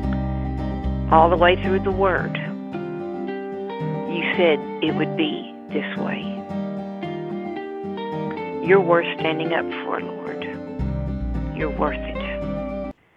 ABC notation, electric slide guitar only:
X:1
M:4/4
L:1/16
Q:"Swing 16ths" 1/4=111
K:Cm
V:1 name="Electric slide guitar"
z16 | [K:Cdor] z4 F4 G3 B4- B | A4 G4 z8 | z4 F4 G3 B3 A2- |
A4 G2 F2 A6 z2 | z6 c2 e2 d6 |]